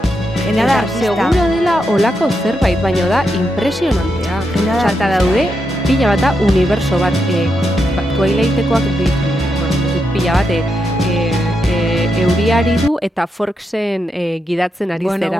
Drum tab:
CC |----------------|----------------|x---------------|----------------|
SD |o-ooo---o-ooooo-|o-ooo---o-ooooo-|o--oo-o-o-oooo-o|o--oo-o-o-oooo-o|
BD |o-------o-------|o-------o-------|o-------o-------|o-------o-------|

CC |----------------|
SD |o--oo-o-o-oooo-o|
BD |o-------o-------|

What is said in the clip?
Jendea da artista. seguro dela olako zerbait, baino da impresionantea. Jendea da artista. daude pila bat da universo bat, e, ba, Twilightekoak di, bueno, ditut pila bat, e, e, e, euriari du eta Forksen e, gidatzen ari Bueno, zera.